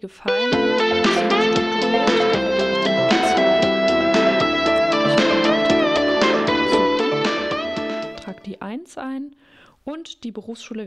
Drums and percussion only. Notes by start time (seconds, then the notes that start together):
0.53 kick, closed hi-hat
0.78 closed hi-hat
1.04 snare, closed hi-hat
1.30 closed hi-hat
1.56 kick, closed hi-hat
1.82 closed hi-hat
2.07 snare, closed hi-hat
2.33 kick, closed hi-hat
2.59 closed hi-hat
2.85 closed hi-hat
3.11 snare, closed hi-hat
3.37 closed hi-hat
3.62 kick, closed hi-hat
3.88 closed hi-hat
4.14 snare, closed hi-hat
4.40 kick, closed hi-hat
4.66 closed hi-hat
4.92 closed hi-hat
5.18 snare, closed hi-hat
5.44 closed hi-hat
5.70 kick, closed hi-hat
5.96 closed hi-hat
6.21 snare, closed hi-hat
6.47 kick, closed hi-hat
6.73 closed hi-hat
6.99 closed hi-hat
7.25 snare, closed hi-hat
7.51 kick, closed hi-hat
7.77 kick, snare, closed hi-hat
7.90 snare
8.02 closed hi-hat, high tom
8.16 high tom
8.28 closed hi-hat, mid tom
8.41 mid tom
8.54 closed hi-hat, floor tom
8.67 floor tom